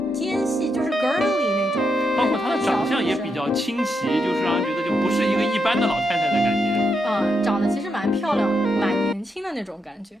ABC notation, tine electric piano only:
X:1
M:4/4
L:1/16
Q:1/4=105
K:Cm
V:1 name="Tine electric piano"
[B,CEGd]2 [B,CEGc]3 [B,CEGe] z2 [B,CEGc] z3 [B,CEGe]3 [B,CEGd] | z2 [B,CEGc]3 [B,CEGe] z2 [B,CEGc] z3 [B,CEGe]3 [B,CEGd] | z2 [A,CEFc]3 [A,CEFf] z2 [A,CEFc] z3 [A,CEFf]3 [A,CEFe] | z2 [A,CEFc]3 [A,CEFf] z2 [A,CEFc] z [A,CEFc]3 [A,CEFe] [B,CEGd]2 |]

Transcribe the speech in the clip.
尖细就是 girly 那种，包括她的长相也比较清奇，就是让人觉得就不是一个一般的老太太的感觉。嗯，长得其实蛮漂亮的，蛮年轻的那种感觉。